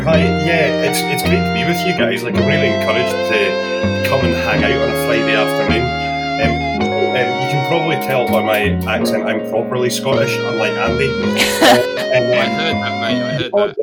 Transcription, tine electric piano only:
Already playing: C#4
0.07 F3 D#4
0.14 G4 A#4
2.30 G3 F4
2.37 A4 C5
4.52 D#3 C#4
4.60 G4 F5
4.66 G#4
6.74 G#3 F#4
6.82 A#4 C5
6.92 C#5
8.96 A#3 G#4
9.02 C5 C#5
9.07 D#5
11.18 G#3 F#4
11.23 G#4 B4
11.28 C5
11.35 C#5

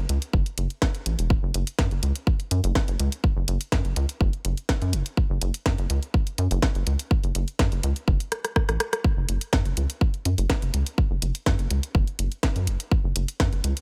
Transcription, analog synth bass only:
0.09 C#2
0.33 F#1
0.58 F#1
1.06 A1
1.19 E1
1.43 F#1
1.54 F#1
1.79 F#2
1.91 F#1
2.03 C#2
2.51 F#2
2.64 F#1
2.88 F#1
3.00 C#2
3.36 F#1
3.48 F#1
3.72 F#2
3.85 F#1
3.96 C#2
4.21 F#1
4.45 F#1
4.82 F#2
4.93 F#1
5.30 F#1
5.42 F#1
5.66 F#2
5.78 F#1
5.90 C#2
6.38 F#2
6.51 F#1
6.75 F#1
6.87 C#2
7.24 F#1
7.35 F#1
7.59 F#2
7.72 F#1
7.83 C#2
8.08 F#1
8.69 A1
9.17 F#1
9.29 F#1
9.53 F#2
9.66 F#1
9.77 C#2
10.25 F#2
10.38 F#1
10.62 F#1
10.74 C#2
11.11 F#1
11.22 F#1
11.46 F#2
11.59 F#1
11.71 C#2
11.95 F#1
12.19 F#1
12.56 F#2
12.67 F#1
13.04 F#1
13.16 F#1
13.40 F#2
13.53 F#1
13.64 C#2

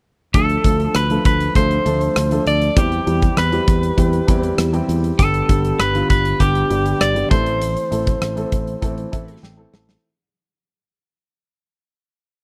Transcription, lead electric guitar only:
0.35 A4
0.96 B4
1.26 B4
1.56 C5
2.47 D5
2.78 G4
3.38 B4
5.19 A4
5.80 B4
6.10 B4
6.40 G4
7.01 D5
7.31 C5

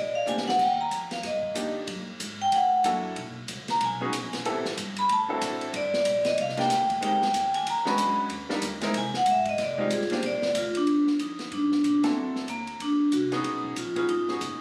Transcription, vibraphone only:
Already playing: D5
0.15 F5
0.29 G#5
0.48 F#5
0.62 G5
0.81 A#5
1.12 F5
1.26 D#5
2.42 G5
2.55 F#5
3.70 A#5
3.84 G#5
4.99 B5
5.12 A5
5.76 D5
6.27 D#5
6.41 F5
6.59 G5
7.04 G5
7.55 G#5
7.70 A#5
7.87 B5
8.98 G#5
9.17 F#5
9.30 E5
9.49 D#5
9.63 D5
9.81 F4
9.94 G#4
10.12 C5
10.26 D5
10.58 F4
10.77 D4
11.20 D#4
11.53 D4
11.86 D4
12.06 C4
12.50 A#3
12.82 D4
13.13 F#4
13.33 D#4
13.78 F4
13.99 F4
14.10 D#4

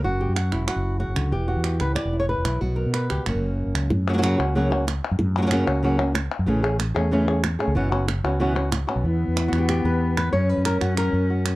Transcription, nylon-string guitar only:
0.03 F#2 F#4
0.21 G4
0.36 F#4
0.52 E4
0.68 F#4
0.99 C#3 F#4
1.16 D3
1.32 E3 G4
1.48 F#4
1.64 G4
1.81 B4
1.95 D5
2.13 E4
2.20 C#5
2.28 E4 B4
2.45 E4
2.61 B2 F#4
2.76 A#4
2.94 B4
3.10 G4
3.26 F#2 A#3 C#4 F#4
3.90 muted nylon-string guitar stroke
4.09 F#3 A#3 C#4 F#4
4.13 F#3 A#3 C#4 F#4
4.18 F#3 A#3 C#4 F#4
4.22 C#3 F#3 A#3 C#4 F#4
4.38 A#3 C#4 F#4
4.55 C#3 F#3 A#3 C#4 F#4
4.70 A#3 C#4 F#4
4.87 muted nylon-string guitar stroke
5.19 muted nylon-string guitar stroke
5.37 F#3 A#3 C#4 F#4
5.42 F#3 A#3 C#4 F#4
5.46 F#3 A#3 C#4 F#4
5.51 C#3 F#3 A#3 C#4 F#4
5.66 A#3 C#4 F#4
5.83 C#3 F#3 A#3 C#4 F#4
5.99 A#3 C#4 F#4
6.14 muted nylon-string guitar stroke
6.46 C#3 E3 A3 C#4 G#4
6.62 A3 C#4 G#4
6.79 muted nylon-string guitar stroke
6.95 A3 C#4 G#4
7.11 C#3 E3 A3 C#4 G#4
7.28 A3 C#4 G#4
7.44 muted nylon-string guitar stroke
7.59 A3 C#4 G#4
7.75 B2 E3 B3 C#4 F#4
7.91 B3 C#4 F#4
8.08 muted nylon-string guitar stroke
8.24 B3 C#4 F#4
8.40 B2 E3 B3 C#4 F#4
8.55 B3 C#4 F#4
8.71 muted nylon-string guitar stroke
8.87 B3 C#4 F#4
9.05 E3
9.36 E4
9.48 F#4
9.58 G4
9.69 G4
9.85 B4
10.17 B4
10.33 F#2 C#5
10.49 B4
10.66 A#4
10.81 F#4
10.98 A#4
11.14 F#4
11.30 F#4
11.46 C#4

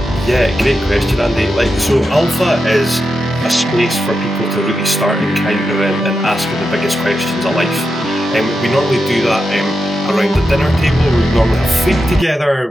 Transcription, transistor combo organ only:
Already playing: G3 D4 B4
2.14 G3 E4 B4
3.95 G3 D4
6.24 G3 E4
8.06 G3 D4
10.37 E4
12.13 D4

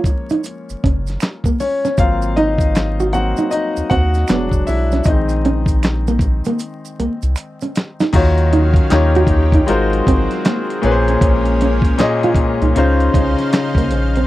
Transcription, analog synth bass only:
0.70 F#1
0.85 F#1
1.99 G#1
3.77 D#2
3.91 D#2
4.30 E1
4.52 F#1
4.68 B1
5.06 A#1
6.99 C2
7.23 C2
8.14 D#2
8.92 D#2
9.27 D#2
9.69 G#1
10.07 G#1
10.84 A#1
11.22 A#1
12.35 C2
12.62 C2
12.77 C#2
13.15 C2
13.76 C2
13.91 A#1

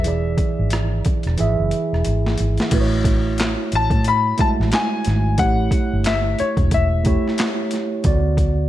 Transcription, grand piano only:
Already playing: E5
3.75 A5
4.08 B5
4.40 A5
4.75 G#5
5.39 F#5
6.07 E5
6.40 C#5
6.74 E5

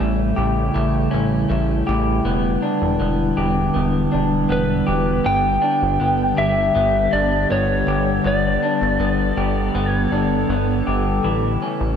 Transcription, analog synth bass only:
0.00 A1
0.37 A1
0.75 A1
1.13 A1
1.50 A1
1.88 A1
2.25 E1
2.81 E1
3.00 E1
3.38 E1
3.76 E1
4.14 E1
4.50 E1
4.88 E1
5.25 G1
5.82 G1
6.01 G1
6.38 G1
6.75 G1
7.13 G1
7.50 G1
7.87 G1
8.24 G1
8.81 G1
8.99 G1
9.37 G1
9.74 G1
10.12 G1
10.49 G1
10.87 G1
11.24 A1
11.81 A1

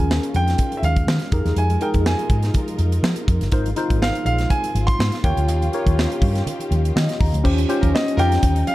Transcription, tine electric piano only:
Already playing: C#4 F4 G#4 A#4
1.32 D#4 G4 G#4 A#4
1.81 D#4 F4 G#4 A#4
3.52 D#4 F4 A#4 C5
3.76 D#4 F4 A#4 C5
5.24 F4 G4 A#4 C#5
5.73 F4 G4 A#4 C#5
6.96 D#5
7.20 A#5
7.44 C#4 F4 G4 C5
7.69 C#4 F4 G4 C5

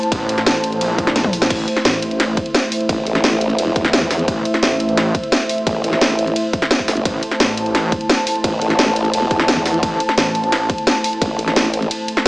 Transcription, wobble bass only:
2.89 A1
3.07 A1
3.59 E1
3.76 E2
5.67 A1
5.84 A1
6.88 G1
8.44 A1
8.62 A1
9.14 E1
9.31 E2
11.22 A1
11.39 A1

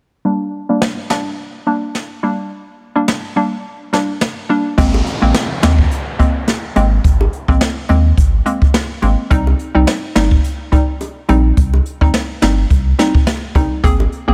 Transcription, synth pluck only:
0.25 G3 A#3 D4
0.69 G3 A#3 D4
1.10 G3 A#3 D4
1.66 G3 A#3 D4
2.23 G3 A#3 D4
2.95 G3 A#3 D4
3.36 G3 A#3 D4
3.93 G3 A#3 D4
4.49 G3 A#3 D4
4.78 G#3 A#3 C4
5.22 G#3 A#3 C4
5.63 G#3 A#3 C4
6.19 G#3 A#3 C4
6.76 G#3 A#3 C4
7.48 G#3 A#3 C4
7.89 G#3 A#3 C4
8.46 G#3 A#3 C4
9.02 G#3 A#3 C4
9.30 G3 C4 D#4
9.75 G3 C4 D#4
10.15 G3 C4 D#4
10.72 G3 C4 D#4
11.29 G3 C4 D#4
12.01 G3 C4 D#4
12.42 G3 C4 D#4
12.99 G3 C4 D#4
13.55 G3 C4 D#4
13.84 A#3 C4 G#4
14.28 A#3 C4 G#4

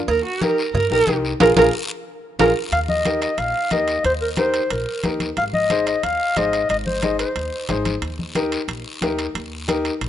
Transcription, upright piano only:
0.42 D#4 G4 A#4
0.91 D#4 G4 A#4
1.08 D#4 G4 A#4
1.40 F4 G#4 A#4
1.57 F4 G#4 A#4
2.39 F4 G#4 A#4
3.05 D#4 G4 A#4
3.72 D#4 G4 A#4
4.38 D#4 G4 A#4
5.04 D#4 G4 A#4
5.70 D#4 G#4 C5
6.36 D#4 G#4 C5
7.02 D#4 G#4 C5
7.69 D#4 G#4 C5
8.35 D#4 G4 A#4
9.02 D#4 G4 A#4
9.68 D#4 G4 A#4

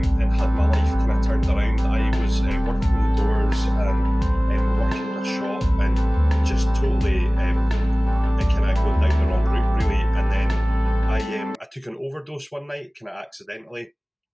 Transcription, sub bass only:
0.03 A1
0.58 D2
0.93 A1
2.48 E1
2.82 A1
5.61 A1
6.16 D2
6.50 A1
8.41 A1
8.95 D2
9.30 A1

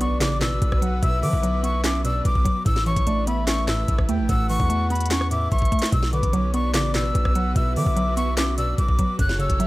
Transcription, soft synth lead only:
0.01 D5
0.82 F#5
1.03 E5
2.05 D5
2.86 C#5
3.07 D5
3.27 E5
4.09 G5
4.29 F#5
5.31 E5
6.13 B4
6.33 C#5
6.54 D5
7.35 F#5
7.56 E5
8.58 D5
9.40 C#5
9.60 E5

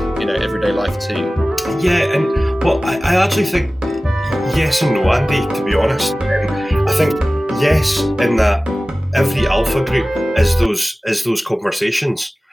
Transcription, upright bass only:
Already playing: E1
0.36 B1
0.87 G2
1.36 C2
1.86 G2
2.36 C2
3.04 G2
3.54 C2
4.03 G1
4.53 D2
5.03 G1
5.70 D2
6.20 G1
6.71 G1
7.20 D2
7.69 G1
8.38 D2
8.88 F#1
9.38 E1
9.87 B1
10.37 E1

